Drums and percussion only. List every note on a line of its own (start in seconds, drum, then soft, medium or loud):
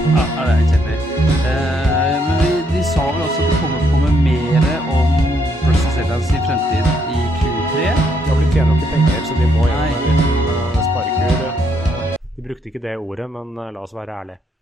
0.17 kick loud
0.17 snare loud
0.17 clap medium
0.17 closed hi-hat medium
0.17 tambourine loud
0.45 open hi-hat medium
0.73 kick loud
0.73 closed hi-hat medium
1.00 open hi-hat medium
1.28 kick loud
1.28 snare loud
1.28 clap medium
1.28 closed hi-hat medium
1.28 tambourine loud
1.57 open hi-hat medium
1.84 kick loud
1.84 closed hi-hat medium
2.12 open hi-hat medium
2.39 kick loud
2.39 snare loud
2.39 clap medium
2.39 closed hi-hat medium
2.39 tambourine loud
2.69 open hi-hat medium
2.96 kick loud
2.96 closed hi-hat medium
3.23 open hi-hat medium
3.51 kick loud
3.51 snare loud
3.51 clap medium
3.51 closed hi-hat medium
3.51 tambourine loud
3.80 open hi-hat medium
4.07 kick loud
4.07 closed hi-hat medium
4.35 open hi-hat medium
4.62 kick loud
4.62 snare loud
4.62 clap loud
4.62 closed hi-hat medium
4.62 tambourine loud
4.91 open hi-hat medium
5.19 kick loud
5.19 closed hi-hat medium
5.45 open hi-hat medium
5.74 kick loud
5.74 snare medium
5.74 clap medium
5.74 closed hi-hat medium
5.74 tambourine loud
6.02 open hi-hat medium
6.30 kick loud
6.30 closed hi-hat medium
6.58 open hi-hat medium
6.85 kick loud
6.85 snare loud
6.85 clap medium
6.85 closed hi-hat medium
6.85 tambourine loud
7.13 open hi-hat medium
7.41 kick loud
7.41 closed hi-hat medium
7.68 open hi-hat medium
7.96 kick loud
7.96 snare loud
7.96 clap medium
7.96 closed hi-hat medium
7.96 tambourine loud
8.25 open hi-hat medium
8.52 kick loud
8.52 closed hi-hat medium
8.80 open hi-hat medium
9.07 kick loud
9.07 snare loud
9.07 clap medium
9.07 closed hi-hat medium
9.07 tambourine loud
9.35 open hi-hat medium
9.63 kick loud
9.63 closed hi-hat medium
9.89 open hi-hat medium
10.18 kick loud
10.18 snare loud
10.18 clap medium
10.18 closed hi-hat medium
10.18 tambourine loud
10.47 open hi-hat medium
10.74 kick loud
10.74 closed hi-hat medium
11.02 open hi-hat medium
11.29 kick loud
11.29 snare loud
11.29 clap medium
11.29 closed hi-hat medium
11.29 tambourine loud
11.58 open hi-hat medium
11.85 kick loud
11.85 closed hi-hat medium
12.12 open hi-hat medium